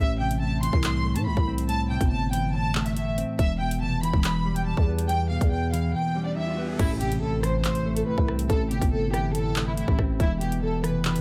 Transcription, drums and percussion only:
0.31 closed hi-hat medium
0.63 closed hi-hat medium
0.73 kick loud
0.84 clap loud
0.84 closed hi-hat medium
1.16 closed hi-hat medium
1.37 kick loud
1.58 closed hi-hat medium
1.69 closed hi-hat medium
2.01 kick loud
2.01 closed hi-hat medium
2.33 closed hi-hat medium
2.75 clap loud
2.86 closed hi-hat medium
2.97 closed hi-hat medium
3.18 closed hi-hat medium
3.39 kick loud
3.39 closed hi-hat medium
3.71 closed hi-hat medium
4.03 closed hi-hat medium
4.13 kick medium
4.24 clap loud
4.24 closed hi-hat medium
4.56 closed hi-hat medium
4.77 kick loud
4.99 closed hi-hat medium
5.09 closed hi-hat medium
5.41 kick loud
5.41 closed hi-hat medium
5.74 closed hi-hat medium
6.79 kick loud
6.79 closed hi-hat medium
6.79 crash loud
7.01 closed hi-hat medium
7.12 closed hi-hat medium
7.43 cross-stick loud
7.43 closed hi-hat medium
7.65 clap loud
7.65 closed hi-hat medium
7.75 closed hi-hat medium
7.96 closed hi-hat medium
8.18 kick loud
8.28 cross-stick loud
8.39 closed hi-hat medium
8.50 kick loud
8.50 closed hi-hat medium
8.71 closed hi-hat medium
8.82 kick loud
8.82 closed hi-hat medium
9.14 cross-stick loud
9.14 closed hi-hat medium
9.35 closed hi-hat medium
9.56 clap loud
9.56 closed hi-hat medium
9.77 closed hi-hat medium
9.88 kick loud
9.99 kick medium
9.99 cross-stick loud
10.20 kick loud
10.20 closed hi-hat medium
10.41 closed hi-hat medium
10.52 closed hi-hat medium
10.84 cross-stick loud
10.84 closed hi-hat medium
11.05 clap loud
11.05 closed hi-hat medium
11.16 closed hi-hat medium

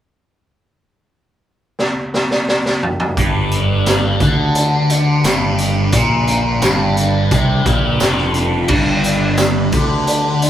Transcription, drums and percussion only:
1.79 snare medium
2.14 snare medium
2.31 snare medium
2.48 snare medium
2.66 snare medium
2.83 mid tom medium
3.00 mid tom loud
3.17 kick loud
3.17 closed hi-hat medium
3.51 closed hi-hat medium
3.86 snare loud
3.86 closed hi-hat loud
3.86 tambourine medium
4.20 kick loud
4.20 closed hi-hat medium
4.55 closed hi-hat medium
4.90 closed hi-hat medium
5.24 snare loud
5.24 closed hi-hat loud
5.24 tambourine medium
5.58 closed hi-hat medium
5.92 kick loud
5.92 closed hi-hat loud
6.27 closed hi-hat medium
6.62 snare loud
6.62 closed hi-hat medium
6.62 tambourine medium
6.97 closed hi-hat medium
7.31 kick loud
7.31 closed hi-hat medium
7.66 kick loud
7.66 closed hi-hat medium
8.00 snare loud
8.00 closed hi-hat medium
8.00 tambourine medium
8.18 snare soft
8.34 closed hi-hat medium
8.68 kick loud
8.68 crash medium
9.04 closed hi-hat medium
9.37 snare loud
9.37 closed hi-hat medium
9.37 tambourine medium
9.72 kick loud
9.72 closed hi-hat medium
10.07 closed hi-hat medium
10.42 closed hi-hat medium

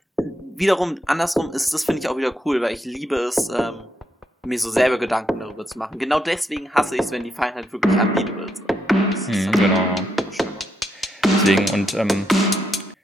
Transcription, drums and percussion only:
0.18 kick loud
0.18 closed hi-hat medium
0.39 closed hi-hat medium
0.61 closed hi-hat medium
0.82 closed hi-hat medium
1.03 closed hi-hat medium
1.25 closed hi-hat medium
1.36 kick loud
1.46 closed hi-hat medium
1.67 closed hi-hat medium
1.88 kick loud
1.88 closed hi-hat medium
2.10 closed hi-hat medium
2.31 closed hi-hat medium
2.52 closed hi-hat medium
2.74 closed hi-hat medium
2.95 closed hi-hat medium
3.16 closed hi-hat medium
3.37 kick medium
3.37 closed hi-hat medium
3.59 kick loud
3.59 closed hi-hat medium
3.80 closed hi-hat soft
4.01 closed hi-hat medium
4.22 closed hi-hat soft
4.44 closed hi-hat medium
4.65 closed hi-hat medium
4.76 kick loud
4.86 closed hi-hat medium
5.08 closed hi-hat medium
5.29 kick loud
5.29 closed hi-hat medium
5.50 closed hi-hat soft
5.71 closed hi-hat medium
5.93 closed hi-hat soft
6.14 closed hi-hat medium
6.35 closed hi-hat medium
6.56 closed hi-hat medium
6.78 kick medium
6.78 closed hi-hat soft
6.99 kick loud
6.99 closed hi-hat medium
7.20 closed hi-hat soft
7.42 closed hi-hat medium
7.63 closed hi-hat soft
7.84 snare loud
7.84 closed hi-hat medium
8.05 closed hi-hat soft
8.17 kick loud
8.27 closed hi-hat medium
8.48 closed hi-hat soft
8.69 kick loud
8.69 closed hi-hat medium
8.91 snare medium
8.91 closed hi-hat soft
9.12 closed hi-hat medium
9.33 closed hi-hat soft
9.54 snare loud
9.54 closed hi-hat medium
9.76 closed hi-hat soft
9.97 closed hi-hat medium
10.18 kick medium
10.18 closed hi-hat soft
10.39 kick loud
10.39 closed hi-hat medium
10.61 closed hi-hat medium
10.82 closed hi-hat medium
11.03 closed hi-hat soft
11.25 snare loud
11.25 closed hi-hat medium
11.46 closed hi-hat medium
11.57 kick loud
11.67 closed hi-hat medium
11.88 closed hi-hat soft
12.10 kick loud
12.10 closed hi-hat medium
12.31 snare medium
12.31 closed hi-hat medium
12.52 closed hi-hat medium
12.74 closed hi-hat medium

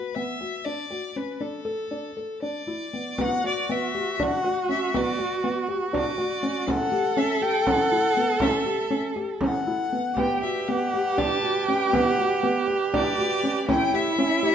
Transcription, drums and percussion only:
3.18 frame drum medium
3.44 frame drum soft
3.70 frame drum soft
4.19 frame drum medium
4.94 frame drum medium
5.20 frame drum soft
5.45 frame drum soft
5.94 frame drum medium
6.68 frame drum medium
6.94 frame drum soft
7.18 frame drum soft
7.67 frame drum medium
8.40 frame drum medium
9.16 frame drum soft
9.41 frame drum medium
10.17 frame drum medium
10.41 frame drum soft
10.68 frame drum soft
11.18 frame drum medium
11.94 frame drum medium
12.19 frame drum soft
12.43 frame drum soft
12.94 frame drum medium
13.69 frame drum medium
13.94 frame drum soft
14.18 frame drum soft

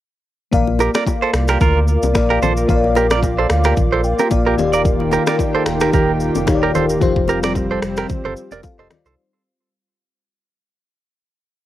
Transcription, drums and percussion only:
0.53 kick loud
0.53 low conga medium
0.53 shaker medium
0.67 high bongo soft
0.79 high bongo medium
0.79 shaker medium
0.94 finger snap medium
0.94 cross-stick loud
0.94 low bongo medium
0.94 shaker medium
1.06 kick medium
1.06 high bongo medium
1.06 shaker medium
1.33 finger snap medium
1.33 cross-stick loud
1.33 shaker medium
1.48 finger snap medium
1.48 cross-stick medium
1.48 shaker medium
1.61 kick loud
1.61 low conga medium
1.61 shaker medium
1.88 shaker soft
2.03 low bongo medium
2.03 shaker medium
2.15 finger snap medium
2.15 kick medium
2.15 cross-stick medium
2.15 high bongo medium
2.15 shaker medium
2.42 low bongo medium
2.42 low conga medium
2.42 shaker soft
2.57 shaker medium
2.69 kick loud
2.69 low conga medium
2.69 shaker medium
2.84 high bongo soft
2.95 high bongo medium
2.95 shaker medium
3.10 finger snap medium
3.10 cross-stick loud
3.10 low bongo medium
3.10 shaker medium
3.23 kick medium
3.23 high bongo medium
3.23 shaker medium
3.50 finger snap medium
3.50 cross-stick loud
3.50 shaker medium
3.64 finger snap medium
3.64 cross-stick loud
3.64 shaker medium
3.77 kick loud
3.77 low conga medium
3.77 shaker medium
4.04 shaker soft
4.19 low bongo medium
4.19 shaker medium
4.31 kick medium
4.31 high bongo medium
4.31 shaker medium
4.58 low bongo medium
4.58 low conga medium
4.58 shaker soft
4.73 shaker medium
4.85 kick loud
4.85 low conga medium
4.85 shaker medium
5.00 high bongo soft
5.11 high bongo medium
5.11 shaker medium
5.27 finger snap medium
5.27 cross-stick loud
5.27 low bongo medium
5.27 shaker medium
5.39 kick medium
5.39 high bongo medium
5.39 shaker medium
5.66 finger snap medium
5.66 cross-stick loud
5.66 shaker medium
5.80 finger snap medium
5.80 cross-stick loud
5.80 shaker medium
5.93 kick loud
5.93 low conga medium
5.93 shaker medium
6.20 shaker soft
6.35 low bongo medium
6.35 shaker medium
6.47 finger snap medium
6.47 kick medium
6.47 cross-stick medium
6.47 high bongo medium
6.47 shaker medium
6.75 low bongo medium
6.75 low conga medium
6.75 shaker soft
6.89 shaker medium
7.01 kick loud
7.01 low conga medium
7.01 shaker medium
7.16 kick medium
7.16 high bongo soft
7.28 high bongo medium
7.28 low bongo medium
7.28 shaker medium
7.43 finger snap medium
7.43 cross-stick loud
7.43 low bongo medium
7.43 shaker medium
7.55 kick medium
7.55 high bongo medium
7.55 shaker medium
7.82 finger snap medium
7.82 cross-stick loud
7.82 shaker medium
7.97 finger snap medium
7.97 cross-stick loud
7.97 shaker medium
8.09 kick loud
8.09 low conga medium
8.09 shaker medium
8.37 shaker medium
8.51 low bongo medium
8.51 shaker medium
8.63 kick medium
8.63 high bongo medium
8.63 shaker medium
8.91 finger snap medium
8.91 cross-stick loud
8.91 low bongo medium
8.91 low conga medium
8.91 shaker soft
9.06 shaker medium

